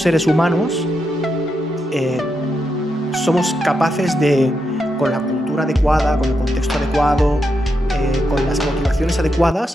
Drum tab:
HH |--------|--------|--------|xxxxxxxx|
CP |--------|--------|--------|----x---|
SD |--------|--------|--------|--------|
BD |--------|--------|--------|o-----o-|

HH |xxxxxxxx|
CP |----x---|
SD |---r----|
BD |-----o--|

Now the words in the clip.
seres humanos eh, somos capaces de, con la cultura adecuada, con el contexto adecuado, eh, con las motivaciones adecuadas,